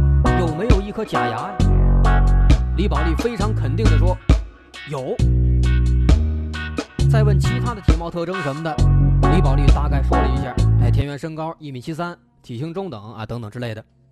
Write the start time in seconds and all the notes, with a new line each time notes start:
Already playing: C#2
0.24 B1 B3 D#4 F#4, closed hi-hat
0.47 closed hi-hat
0.70 kick, cross-stick, closed hi-hat
1.14 B3 D#4 F#4, closed hi-hat
1.38 muted clean electric guitar stroke, closed hi-hat
1.60 F#1, closed hi-hat
2.04 A3 C#4 F#4, closed hi-hat
2.27 closed hi-hat
2.50 B1, kick, cross-stick, closed hi-hat
2.95 A3 C#4 F#4, closed hi-hat
3.18 cross-stick, closed hi-hat
3.40 A1, closed hi-hat
3.84 G#1 A3 C#4 F#4, cross-stick, closed hi-hat
4.07 closed hi-hat
4.29 kick, cross-stick, closed hi-hat
4.74 A3 C#4 F#4, closed hi-hat
4.97 muted clean electric guitar stroke, closed hi-hat
5.19 B1, closed hi-hat
5.63 B3 D#4 F#4, closed hi-hat
5.86 closed hi-hat
6.09 D#2, kick, cross-stick, closed hi-hat
6.53 B3 D#4 F#4, closed hi-hat
6.77 cross-stick, closed hi-hat
6.99 C#2, closed hi-hat
7.44 B1 B3 D#4 F#4, closed hi-hat
7.66 closed hi-hat
7.88 kick, cross-stick, closed hi-hat
8.32 B3 D#4 F#4, open hi-hat
8.56 muted clean electric guitar stroke, closed hi-hat
8.78 F#1, closed hi-hat
9.00 F#2 C#3
9.22 A3 C#4 F#4, closed hi-hat
9.45 closed hi-hat
9.68 B1, kick, cross-stick, closed hi-hat
9.90 F#2 C#3
10.12 A3 C#4 F#4, closed hi-hat
10.35 F#2 C#3, closed hi-hat
10.57 A1, closed hi-hat
10.80 F#2 C#3